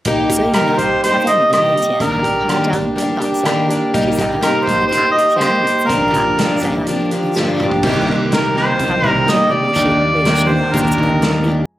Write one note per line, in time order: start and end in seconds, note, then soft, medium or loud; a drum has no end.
0.05 0.30 C3 medium
0.05 0.30 G3 medium
0.05 0.30 A#3 medium
0.05 0.30 D#4 medium
0.05 0.29 G4 medium
0.05 kick medium
0.05 closed hi-hat medium
0.30 0.53 A#3 soft
0.30 0.53 D#4 soft
0.30 0.54 G4 medium
0.30 kick medium
0.30 closed hi-hat medium
0.53 0.78 C3 medium
0.53 0.78 G3 medium
0.53 0.78 A#3 medium
0.53 0.79 D#4 medium
0.53 0.77 G4 medium
0.53 0.79 A#4 medium
0.53 cross-stick medium
0.53 closed hi-hat medium
0.78 1.03 A#3 soft
0.78 1.03 D#4 soft
0.78 1.03 G4 soft
0.78 1.02 C5 medium
0.78 kick medium
0.78 closed hi-hat medium
1.03 1.27 G3 soft
1.03 1.28 A#3 soft
1.03 1.27 D#4 medium
1.03 1.27 G4 medium
1.03 1.30 C5 medium
1.03 closed hi-hat medium
1.27 1.52 A#3 soft
1.27 1.52 D#4 soft
1.27 1.52 G4 soft
1.27 1.52 D#5 medium
1.27 closed hi-hat soft
1.52 1.76 C3 medium
1.52 1.76 G3 medium
1.52 1.76 A#3 medium
1.52 1.75 D#4 medium
1.52 1.74 G4 medium
1.52 1.98 D#5 medium
1.52 cross-stick medium
1.52 closed hi-hat medium
1.75 1.99 A#3 soft
1.75 2.00 D#4 soft
1.75 2.00 G4 soft
1.75 closed hi-hat medium
1.99 2.24 D#3 medium
1.99 2.24 G3 medium
1.99 2.24 A#3 medium
1.99 2.23 D4 medium
1.99 2.22 G4 medium
1.99 2.69 A#4 medium
1.99 kick medium
1.99 closed hi-hat medium
2.23 2.47 A#3 soft
2.23 2.48 D4 soft
2.23 2.48 G4 soft
2.23 kick medium
2.23 closed hi-hat soft
2.47 2.72 D#3 medium
2.47 2.73 G3 medium
2.47 2.73 A#3 medium
2.47 2.71 D4 medium
2.47 2.70 G4 medium
2.47 cross-stick medium
2.47 closed hi-hat medium
2.72 2.95 A#3 soft
2.72 2.96 D4 soft
2.72 2.97 G4 soft
2.72 kick medium
2.72 closed hi-hat soft
2.96 3.21 G3 medium
2.96 3.21 A#3 medium
2.96 3.20 D4 medium
2.96 3.19 G4 medium
2.96 closed hi-hat medium
3.20 3.44 A#3 soft
3.20 3.44 D4 soft
3.20 3.44 G4 soft
3.20 closed hi-hat soft
3.44 3.69 D#3 medium
3.44 3.69 G3 medium
3.44 3.70 A#3 medium
3.44 3.69 D4 medium
3.44 3.67 G4 medium
3.44 cross-stick medium
3.44 closed hi-hat medium
3.68 3.93 A#3 soft
3.68 3.94 D4 medium
3.68 3.94 G4 soft
3.68 closed hi-hat soft
3.94 4.18 C3 medium
3.94 4.19 G3 medium
3.94 4.19 A#3 medium
3.94 4.18 D#4 medium
3.94 4.18 G4 medium
3.94 kick loud
3.94 closed hi-hat medium
4.19 4.41 A#3 soft
4.19 4.42 D#4 soft
4.19 4.42 G4 soft
4.19 kick medium
4.19 closed hi-hat soft
4.41 4.67 C3 medium
4.41 4.67 G3 medium
4.41 4.67 A#3 medium
4.41 4.66 D#4 medium
4.41 4.65 G4 medium
4.41 4.65 A#4 medium
4.41 cross-stick medium
4.41 closed hi-hat medium
4.63 4.91 G4 soft
4.63 4.87 C5 medium
4.67 4.91 A#3 soft
4.67 4.91 D#4 soft
4.67 kick medium
4.67 closed hi-hat medium
4.87 5.16 G3 soft
4.87 5.11 C5 medium
4.92 5.16 A#3 soft
4.92 5.16 D#4 medium
4.92 5.14 G4 medium
4.92 closed hi-hat medium
5.11 5.38 D#5 medium
5.16 5.39 A#3 soft
5.16 5.39 D#4 soft
5.16 5.40 G4 soft
5.16 closed hi-hat medium
5.37 5.64 C3 medium
5.37 5.65 G3 medium
5.37 5.64 A#3 medium
5.37 5.63 D#4 medium
5.37 5.89 C5 medium
5.37 closed hi-hat medium
5.41 5.62 G4 medium
5.41 cross-stick loud
5.63 5.87 A#3 soft
5.63 5.88 D#4 soft
5.63 5.87 G4 soft
5.67 closed hi-hat medium
5.87 6.12 G2 medium
5.87 6.12 D3 medium
5.87 6.13 F3 medium
5.87 6.13 A#3 medium
5.87 6.12 D4 medium
5.87 6.11 G4 medium
5.87 6.61 A#4 medium
5.87 kick medium
5.87 closed hi-hat medium
6.12 6.37 F3 soft
6.12 6.37 A#3 soft
6.12 6.38 D4 soft
6.12 6.37 G4 soft
6.12 kick medium
6.12 closed hi-hat soft
6.37 6.62 G2 medium
6.37 6.62 D3 medium
6.37 6.62 F3 medium
6.37 6.61 A#3 medium
6.37 6.60 D4 medium
6.37 6.60 G4 medium
6.37 snare medium
6.37 closed hi-hat medium
6.61 6.85 F3 soft
6.61 6.87 A#3 soft
6.61 6.86 D4 soft
6.61 6.86 G4 medium
6.61 kick medium
6.61 closed hi-hat medium
6.87 7.11 F3 medium
6.87 7.12 A#3 medium
6.87 7.11 D4 medium
6.87 7.10 G4 medium
6.87 closed hi-hat medium
7.11 7.35 F3 soft
7.11 7.35 A#3 soft
7.11 7.35 D4 medium
7.11 7.35 G4 medium
7.11 closed hi-hat soft
7.36 7.60 G2 medium
7.36 7.60 D3 medium
7.36 7.60 F3 medium
7.36 7.60 A#3 medium
7.36 7.60 D4 medium
7.36 7.60 G4 medium
7.36 snare soft
7.60 7.84 F3 soft
7.60 7.83 A#3 soft
7.60 7.85 D4 soft
7.60 7.84 G4 medium
7.60 mid tom medium
7.71 kick medium
7.83 8.66 C2 medium
7.83 8.06 C3 medium
7.83 8.08 C3 medium
7.83 8.06 D#3 medium
7.83 8.08 G3 medium
7.83 8.07 A#3 medium
7.83 8.08 A#3 medium
7.83 8.07 D#4 medium
7.83 8.06 G4 medium
7.83 kick loud
7.83 crash medium
8.07 8.30 C3 medium
8.07 8.30 D#3 medium
8.07 8.32 A#3 soft
8.07 8.32 D#4 soft
8.07 8.32 G4 medium
8.31 8.54 C3 medium
8.31 8.54 D#3 medium
8.31 8.56 G3 medium
8.31 8.57 A#3 medium
8.31 8.55 D#4 medium
8.31 8.54 G4 medium
8.31 8.56 A#4 medium
8.31 snare medium
8.31 closed hi-hat medium
8.55 8.79 C3 medium
8.55 8.79 D#3 medium
8.55 8.79 A#3 medium
8.55 8.79 A#3 soft
8.55 8.79 D#4 soft
8.55 8.79 G4 medium
8.55 9.08 C5 medium
8.55 snare soft
8.79 9.00 C2 medium
8.79 9.04 C3 medium
8.79 9.02 C3 medium
8.79 9.02 D#3 medium
8.79 9.04 G3 medium
8.79 9.04 A#3 medium
8.79 9.03 D#4 medium
8.79 9.02 G4 medium
8.79 kick loud
8.79 closed hi-hat medium
9.03 9.25 C2 medium
9.03 9.25 C3 medium
9.03 9.26 D#3 medium
9.03 9.27 A#3 soft
9.03 9.28 D#4 soft
9.03 9.28 G4 soft
9.03 kick medium
9.08 9.32 A#4 medium
9.26 9.51 C3 medium
9.26 9.51 D#3 medium
9.26 9.53 G3 medium
9.26 9.51 A#3 medium
9.26 9.52 A#3 medium
9.26 9.51 D#4 medium
9.26 9.50 G4 medium
9.26 snare loud
9.26 closed hi-hat medium
9.30 9.52 D#5 medium
9.51 9.75 C3 medium
9.51 9.75 D#3 medium
9.51 9.75 A#3 soft
9.51 9.76 D#4 soft
9.51 9.76 G4 soft
9.51 10.50 D5 loud
9.75 10.60 D#2 loud
9.75 10.01 D#3 medium
9.75 10.00 D#3 medium
9.75 10.01 G3 medium
9.75 10.00 A#3 medium
9.75 9.99 D4 medium
9.75 10.00 D4 medium
9.75 9.98 G4 medium
9.75 kick medium
9.75 closed hi-hat medium
9.99 10.24 D#3 medium
9.99 10.24 A#3 medium
9.99 10.24 A#3 soft
9.99 10.25 D4 soft
9.99 10.25 G4 soft
10.24 10.49 D#3 medium
10.24 10.50 G3 medium
10.24 10.49 A#3 medium
10.24 10.49 D4 medium
10.24 10.48 G4 medium
10.24 snare medium
10.24 closed hi-hat medium
10.48 10.72 D#3 medium
10.48 10.72 A#3 soft
10.48 10.73 A#3 medium
10.48 10.73 D4 soft
10.48 10.74 G4 medium
10.48 10.75 C5 medium
10.73 10.95 D#2 medium
10.73 10.98 D#3 medium
10.73 10.97 D#3 medium
10.73 10.99 G3 medium
10.73 10.99 A#3 medium
10.73 10.97 A#3 medium
10.73 10.97 D4 medium
10.73 10.98 D4 medium
10.73 10.97 G4 medium
10.73 11.47 A#4 medium
10.73 kick medium
10.73 closed hi-hat medium
10.98 11.61 D#2 medium
10.98 11.20 D#3 medium
10.98 11.21 A#3 medium
10.98 11.20 A#3 soft
10.98 11.21 D4 soft
10.98 11.21 G4 soft
10.98 kick medium
11.20 11.45 D#3 medium
11.20 11.46 G3 medium
11.20 11.47 A#3 medium
11.20 11.45 A#3 medium
11.20 11.46 D4 medium
11.20 11.45 G4 medium
11.20 snare loud
11.20 closed hi-hat medium
11.46 11.66 D#3 medium
11.46 11.66 A#3 medium
11.46 11.66 A#3 soft
11.46 11.66 D4 medium
11.46 11.66 G4 medium